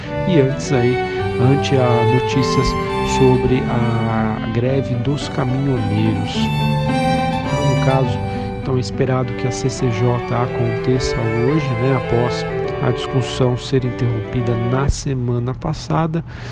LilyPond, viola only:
\new Staff \with { instrumentName = "Viola" } { \time 2/4 \key g \major \tempo 4 = 105 d'8. e'16 fis'4 | g'4 a'4 | g2 | a4 a8 c'8 |
b8 b8 d'8 d'8 | c'8 c'8 a8 a8 | c'8 c'8 c'8 c'8 | b8 b8 b8 b8 |
g4 fis4 | e4 d4 | e2 | d4. r8 |
g4 fis4 | }